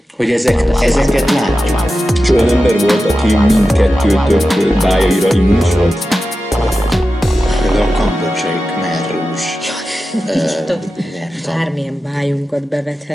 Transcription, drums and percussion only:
0.48 kick, closed hi-hat
0.78 closed hi-hat
0.88 closed hi-hat
1.08 closed hi-hat
1.18 shaker
1.28 snare, clap, closed hi-hat
1.38 closed hi-hat
1.59 shaker
1.69 closed hi-hat
1.79 shaker
1.89 open hi-hat
1.99 shaker
2.09 kick, closed hi-hat
2.39 kick, closed hi-hat
2.49 closed hi-hat
2.69 closed hi-hat
2.79 shaker
2.89 snare, clap, closed hi-hat
3.00 closed hi-hat, shaker
3.10 shaker
3.30 closed hi-hat
3.50 open hi-hat, shaker
3.70 kick, closed hi-hat
4.00 closed hi-hat
4.10 closed hi-hat
4.30 closed hi-hat
4.40 shaker
4.50 snare, clap, closed hi-hat
4.61 closed hi-hat
4.81 shaker
4.91 closed hi-hat
5.01 shaker
5.11 open hi-hat
5.21 shaker
5.31 kick, closed hi-hat
5.61 kick, closed hi-hat
5.71 closed hi-hat
5.91 closed hi-hat
6.02 shaker
6.12 snare, clap, closed hi-hat
6.22 closed hi-hat, shaker
6.32 shaker
6.52 closed hi-hat
6.72 open hi-hat, shaker
6.92 kick, snare
7.22 kick, crash

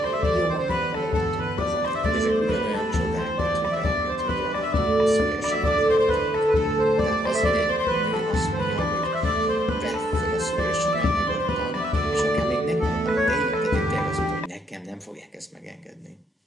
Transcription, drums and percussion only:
0.04 bodhran
0.23 bodhran
0.69 bodhran
0.94 bodhran
1.13 bodhran
1.58 bodhran
1.85 bodhran
2.04 bodhran
2.49 bodhran
2.75 bodhran
2.94 bodhran
3.39 bodhran
3.65 bodhran
3.84 bodhran
4.29 bodhran
4.54 bodhran
4.74 bodhran
5.00 bodhran
5.20 bodhran
5.44 bodhran
5.63 bodhran
6.09 bodhran
6.34 bodhran
6.54 bodhran
6.99 bodhran
7.25 bodhran
7.43 bodhran
7.87 bodhran
8.14 bodhran
8.33 bodhran
8.79 bodhran
9.03 bodhran
9.23 bodhran
9.68 bodhran
9.94 bodhran
10.13 bodhran
10.58 bodhran
11.04 bodhran
11.49 bodhran
11.74 bodhran
11.93 bodhran
12.19 bodhran
12.38 bodhran
12.83 bodhran
13.09 bodhran
13.18 bodhran
13.28 bodhran
13.53 bodhran
13.72 bodhran
13.98 bodhran
14.09 bodhran
14.18 bodhran

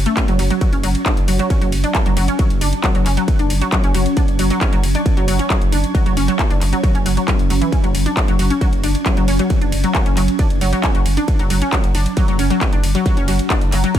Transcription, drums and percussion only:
0.06 closed hi-hat, ride
0.17 kick, clap, closed hi-hat, ride
0.28 closed hi-hat, ride
0.39 open hi-hat, ride
0.50 closed hi-hat, ride
0.61 kick, closed hi-hat, ride
0.73 closed hi-hat, ride
0.83 open hi-hat, ride
0.95 closed hi-hat, ride
1.06 kick, clap, closed hi-hat, ride
1.17 closed hi-hat, ride
1.28 open hi-hat, ride
1.39 closed hi-hat, ride
1.50 kick, closed hi-hat, ride
1.62 closed hi-hat, ride
1.72 open hi-hat, ride
1.84 closed hi-hat, ride
1.95 kick, clap, closed hi-hat, ride
2.06 closed hi-hat, ride
2.17 open hi-hat, ride
2.28 closed hi-hat, ride
2.39 kick, closed hi-hat, ride
2.50 closed hi-hat, ride
2.61 open hi-hat, ride
2.73 closed hi-hat, ride
2.84 kick, clap, closed hi-hat, ride
2.95 closed hi-hat, ride
3.06 clap, open hi-hat, ride
3.17 closed hi-hat, ride
3.28 kick, closed hi-hat, ride
3.39 closed hi-hat, ride
3.50 open hi-hat, ride
3.61 closed hi-hat, ride
3.72 kick, clap, closed hi-hat, ride
3.84 closed hi-hat, ride
3.94 open hi-hat, ride
4.06 closed hi-hat, ride
4.17 kick, closed hi-hat, ride
4.28 closed hi-hat, ride
4.39 open hi-hat, ride
4.50 closed hi-hat, ride
4.61 kick, clap, closed hi-hat, ride
4.73 closed hi-hat, ride
4.84 open hi-hat, ride
4.95 closed hi-hat, ride
5.06 kick, closed hi-hat, ride
5.17 closed hi-hat, ride
5.28 open hi-hat, ride
5.39 closed hi-hat, ride
5.50 kick, clap, closed hi-hat, ride
5.62 closed hi-hat, ride
5.72 open hi-hat, ride
5.84 closed hi-hat, ride
5.95 kick, closed hi-hat, ride
6.06 closed hi-hat, ride
6.17 open hi-hat, ride
6.28 closed hi-hat, ride
6.39 kick, clap, closed hi-hat, ride
6.51 closed hi-hat, ride
6.61 clap, open hi-hat, ride
6.73 closed hi-hat, ride
6.83 kick, closed hi-hat, ride
6.95 closed hi-hat, ride
7.06 open hi-hat, ride
7.17 closed hi-hat, ride
7.28 kick, clap, closed hi-hat, ride
7.39 closed hi-hat, ride
7.50 open hi-hat, ride
7.62 closed hi-hat, ride
7.72 kick, closed hi-hat, ride
7.84 closed hi-hat, ride
7.95 open hi-hat, ride
8.06 closed hi-hat, ride
8.17 kick, clap, closed hi-hat, ride
8.28 closed hi-hat, ride
8.39 open hi-hat, ride
8.50 closed hi-hat, ride
8.61 kick, closed hi-hat, ride
8.73 closed hi-hat, ride
8.84 open hi-hat, ride
8.95 closed hi-hat, ride
9.06 kick, clap, closed hi-hat, ride
9.17 closed hi-hat, ride
9.28 open hi-hat, ride
9.39 closed hi-hat, ride
9.50 kick, closed hi-hat, ride
9.62 closed hi-hat, ride
9.72 open hi-hat, ride
9.84 closed hi-hat, ride
9.95 kick, clap, closed hi-hat, ride
10.06 closed hi-hat, ride
10.17 clap, open hi-hat, ride
10.28 closed hi-hat, ride
10.39 kick, closed hi-hat, ride
10.50 closed hi-hat, ride
10.61 open hi-hat, ride
10.73 closed hi-hat, ride
10.83 kick, clap, closed hi-hat, ride
10.95 closed hi-hat, ride
11.06 open hi-hat, ride
11.17 closed hi-hat, ride
11.28 kick, closed hi-hat, ride
11.39 closed hi-hat, ride
11.50 open hi-hat, ride
11.62 closed hi-hat, ride
11.72 kick, clap, closed hi-hat, ride
11.84 closed hi-hat, ride
11.95 open hi-hat, ride
12.06 closed hi-hat, ride
12.17 kick, closed hi-hat, ride
12.28 closed hi-hat, ride
12.39 open hi-hat, ride
12.50 closed hi-hat, ride
12.61 kick, clap, closed hi-hat, ride
12.73 closed hi-hat, ride
12.84 open hi-hat, ride
12.95 closed hi-hat, ride
13.06 kick, closed hi-hat, ride
13.17 closed hi-hat, ride
13.28 open hi-hat, ride
13.39 closed hi-hat, ride
13.50 kick, clap, closed hi-hat, ride
13.61 closed hi-hat, ride
13.72 clap, open hi-hat, ride
13.84 closed hi-hat, ride
13.95 kick, closed hi-hat, ride

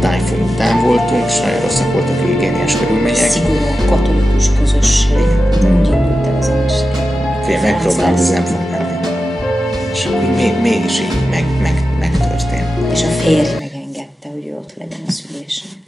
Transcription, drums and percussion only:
0.65 brush sweep, snare, hi-hat pedal
1.69 brush sweep, snare
2.74 brush sweep, snare, hi-hat pedal
3.79 brush sweep, snare
4.83 brush sweep, snare, hi-hat pedal
5.52 snare
5.87 brush sweep
6.94 brush sweep, snare, hi-hat pedal
7.98 brush sweep, snare
9.03 brush sweep, snare, hi-hat pedal
9.72 snare
10.06 brush sweep, snare
11.10 brush sweep, snare, hi-hat pedal
12.14 brush sweep, snare
13.19 brush sweep, snare, hi-hat pedal

